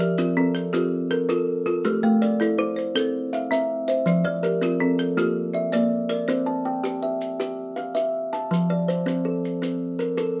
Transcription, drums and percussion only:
0.00 maracas medium
0.18 maracas medium
0.56 maracas medium
0.74 maracas medium
1.11 maracas medium
1.30 maracas medium
1.66 maracas soft
1.84 maracas medium
2.23 maracas soft
2.42 maracas medium
2.78 maracas medium
2.97 maracas medium
3.34 maracas medium
3.53 maracas medium
3.89 maracas medium
4.07 maracas medium
4.44 maracas medium
4.62 maracas medium
4.99 maracas medium
5.18 maracas medium
5.73 maracas medium
6.10 maracas medium
6.29 maracas medium
6.85 maracas medium
7.21 maracas medium
7.40 maracas medium
7.77 maracas medium
7.96 maracas medium
8.34 maracas medium
8.53 maracas medium
8.90 maracas medium
9.08 maracas medium
9.45 maracas medium
9.63 maracas medium
10.00 maracas medium
10.18 maracas medium

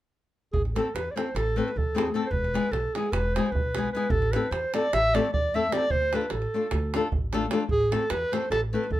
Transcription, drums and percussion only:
0.54 davul low medium
0.65 davul high soft
0.76 davul high medium
0.96 davul high medium
1.17 davul high medium
1.36 davul high medium
1.68 davul high soft
1.78 davul low medium
1.98 davul high medium
2.33 davul low medium
2.44 davul high soft
2.55 davul high medium
2.73 davul high medium
2.95 davul high medium
3.13 davul high medium
3.36 davul high medium
3.46 davul high soft
3.55 davul low medium
3.75 davul high medium
4.10 davul low medium
4.22 davul high soft
4.33 davul high medium
4.52 davul high medium
4.74 davul high medium
4.93 davul high medium
5.15 davul high medium
5.25 davul high soft
5.34 davul low medium
5.72 davul high medium
5.90 davul low medium
6.02 davul high soft
6.13 davul high medium
6.21 davul high soft
6.30 davul high medium
6.42 davul high soft
6.71 davul high medium
6.71 davul low medium
6.94 davul high medium
7.12 davul low medium
7.33 davul high medium
7.42 davul high soft
7.51 davul high medium
7.69 davul low medium
7.80 davul high soft
7.92 davul high medium
8.10 davul high medium
8.33 davul high medium
8.52 davul high medium
8.84 davul high soft
8.92 davul low medium

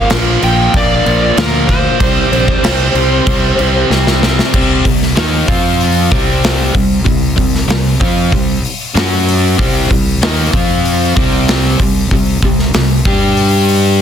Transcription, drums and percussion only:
0.10 snare loud
0.10 crash medium
0.42 crash medium
0.74 kick loud
0.74 crash medium
1.06 crash medium
1.37 snare loud
1.37 crash medium
1.69 kick medium
1.69 crash medium
2.00 kick loud
2.00 crash medium
2.33 crash medium
2.48 kick medium
2.64 snare loud
2.64 crash medium
2.95 crash medium
3.27 kick loud
3.27 crash medium
3.59 crash medium
3.91 snare medium
4.07 snare medium
4.23 snare loud
4.39 snare medium
4.54 kick loud
4.54 crash loud
4.85 kick loud
4.85 open hi-hat medium
5.02 snare soft
5.16 snare loud
5.16 open hi-hat medium
5.48 kick loud
5.48 open hi-hat medium
5.81 open hi-hat medium
6.12 kick loud
6.44 snare loud
6.44 open hi-hat medium
6.75 kick loud
6.75 open hi-hat medium
7.06 kick medium
7.06 open hi-hat medium
7.38 kick loud
7.38 open hi-hat medium
7.55 snare soft
7.70 snare loud
7.70 open hi-hat medium
8.01 kick loud
8.01 open hi-hat medium
8.32 kick medium
8.32 open hi-hat medium
8.65 open hi-hat medium
8.96 snare loud
8.96 open hi-hat medium
9.28 open hi-hat medium
9.59 kick loud
9.59 open hi-hat medium
9.91 kick loud
9.91 open hi-hat medium
10.22 snare loud
10.22 open hi-hat medium
10.53 kick loud
10.53 open hi-hat medium
10.85 open hi-hat medium
11.17 kick loud
11.48 snare loud
11.48 open hi-hat medium
11.80 kick medium
11.80 open hi-hat medium
12.11 kick medium
12.11 open hi-hat medium
12.42 kick medium
12.42 open hi-hat medium
12.59 snare soft
12.74 snare loud
12.74 open hi-hat medium
13.05 kick loud
13.05 open hi-hat medium
13.37 open hi-hat medium
13.68 open hi-hat medium

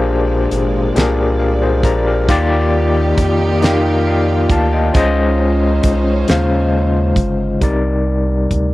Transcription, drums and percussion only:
0.51 closed hi-hat medium
0.96 snare loud
0.96 closed hi-hat medium
1.83 kick loud
1.83 closed hi-hat medium
2.29 kick loud
2.29 closed hi-hat medium
3.18 kick medium
3.18 closed hi-hat medium
3.62 snare loud
3.62 closed hi-hat medium
4.49 kick loud
4.49 closed hi-hat medium
4.94 kick loud
4.94 closed hi-hat medium
5.83 kick medium
5.83 closed hi-hat medium
6.28 snare loud
6.28 closed hi-hat medium
7.16 kick loud
7.16 closed hi-hat medium
7.61 kick medium
7.61 closed hi-hat medium
8.51 kick medium
8.51 closed hi-hat medium

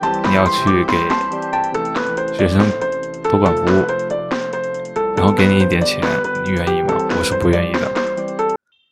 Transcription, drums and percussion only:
0.03 closed hi-hat medium
0.14 closed hi-hat medium
0.24 snare medium
0.24 clap medium
0.24 closed hi-hat medium
0.35 closed hi-hat medium
0.46 closed hi-hat medium
0.57 closed hi-hat soft
0.67 closed hi-hat medium
0.67 open hi-hat medium
0.89 snare loud
0.89 clap medium
0.89 closed hi-hat medium
0.99 closed hi-hat medium
1.10 snare medium
1.10 clap medium
1.10 closed hi-hat medium
1.21 closed hi-hat medium
1.32 closed hi-hat medium
1.42 closed hi-hat medium
1.53 closed hi-hat medium
1.64 closed hi-hat medium
1.74 closed hi-hat medium
1.85 closed hi-hat medium
1.96 snare medium
1.96 clap medium
1.96 closed hi-hat medium
2.06 closed hi-hat medium
2.17 closed hi-hat medium
2.28 closed hi-hat medium
2.39 closed hi-hat medium
2.60 snare loud
2.60 clap medium
2.60 closed hi-hat medium
2.71 closed hi-hat medium
2.81 closed hi-hat medium
2.92 closed hi-hat medium
3.03 closed hi-hat medium
3.14 closed hi-hat medium
3.24 closed hi-hat medium
3.46 closed hi-hat medium
3.57 closed hi-hat medium
3.67 snare medium
3.67 clap medium
3.67 closed hi-hat medium
3.78 closed hi-hat medium
3.88 closed hi-hat medium
3.99 closed hi-hat medium
4.10 closed hi-hat medium
4.32 snare loud
4.32 clap medium
4.32 closed hi-hat medium
4.42 closed hi-hat medium
4.53 closed hi-hat medium
4.64 closed hi-hat medium
4.74 closed hi-hat medium
4.85 closed hi-hat medium
4.96 closed hi-hat medium
5.17 closed hi-hat medium
5.28 closed hi-hat medium
5.39 snare medium
5.39 clap medium
5.39 closed hi-hat medium
5.49 closed hi-hat medium
5.60 closed hi-hat medium
5.71 closed hi-hat medium
5.81 closed hi-hat medium
6.03 snare loud
6.03 clap medium
6.03 closed hi-hat medium
6.14 closed hi-hat medium
6.24 closed hi-hat medium
6.35 closed hi-hat medium
6.46 closed hi-hat medium
6.57 closed hi-hat medium
6.67 closed hi-hat medium
6.89 closed hi-hat medium
6.99 closed hi-hat medium
7.10 snare medium
7.10 clap medium
7.10 closed hi-hat medium
7.21 closed hi-hat medium
7.31 closed hi-hat medium
7.42 closed hi-hat soft
7.53 closed hi-hat medium
7.53 open hi-hat medium
7.74 snare loud
7.74 clap medium
7.74 closed hi-hat medium
7.85 closed hi-hat medium
7.96 snare medium
7.96 clap medium
7.96 closed hi-hat medium
8.07 closed hi-hat medium
8.17 closed hi-hat medium
8.28 closed hi-hat medium
8.39 closed hi-hat medium
8.49 closed hi-hat medium

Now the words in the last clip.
你要去给学生托管服务，然后给你一点钱，你愿意吗？我是不愿意的。